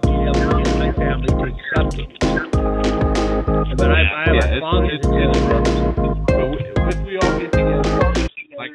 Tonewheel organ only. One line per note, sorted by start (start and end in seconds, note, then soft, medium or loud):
0.03 0.90 C#3 medium
0.03 0.90 G#3 medium
0.03 0.90 A#3 medium
0.03 0.90 F4 loud
0.97 1.13 C#3 medium
0.97 1.13 G#3 medium
0.97 1.13 A#3 medium
0.97 1.13 F4 medium
1.28 1.44 D#3 medium
1.28 1.44 G#3 medium
1.28 1.44 C4 medium
1.28 1.44 F4 loud
1.76 1.90 D#3 medium
1.76 1.90 G#3 medium
1.76 1.90 C4 medium
1.76 1.90 F4 medium
2.22 2.38 D#3 medium
2.22 2.38 G#3 medium
2.22 2.38 C4 medium
2.22 2.38 F4 medium
2.53 3.40 D#3 medium
2.53 3.40 G#3 medium
2.53 3.40 C4 medium
2.53 3.40 G#4 loud
3.47 3.63 D#3 medium
3.47 3.63 G#3 medium
3.47 3.63 C4 medium
3.47 3.63 G#4 medium
3.78 3.94 D#3 medium
3.78 3.94 F#3 medium
3.78 3.94 A#3 medium
3.78 3.94 F4 loud
4.26 4.40 D#3 medium
4.26 4.40 F#3 medium
4.26 4.40 A#3 medium
4.26 4.40 F4 medium
4.72 4.88 D#3 medium
4.72 4.88 F#3 medium
4.72 4.88 A#3 medium
4.72 4.88 F4 medium
5.03 5.90 C#3 medium
5.03 5.90 G#3 medium
5.03 5.90 A#3 medium
5.03 5.90 F4 loud
5.97 6.13 C#3 medium
5.97 6.13 G#3 medium
5.97 6.13 A#3 medium
5.97 6.13 F4 medium
6.28 6.44 D#3 medium
6.28 6.44 G#3 medium
6.28 6.44 C4 medium
6.28 6.44 F4 loud
6.76 6.90 D#3 medium
6.76 6.90 G#3 medium
6.76 6.90 C4 medium
6.76 6.90 F4 medium
7.22 7.38 D#3 medium
7.22 7.38 G#3 medium
7.22 7.38 C4 medium
7.22 7.38 F4 medium
7.53 7.82 D#3 medium
7.53 7.82 G#3 medium
7.53 7.83 C4 medium
7.53 7.83 G#4 loud
7.85 8.00 D#3 medium
7.85 8.01 G#3 medium
7.85 8.01 C4 medium
7.85 8.01 G#4 medium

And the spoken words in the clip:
being able to get my family to accept it. But I, I have yeah, a it's, father it's, that it's rough. But we, if we all get together, like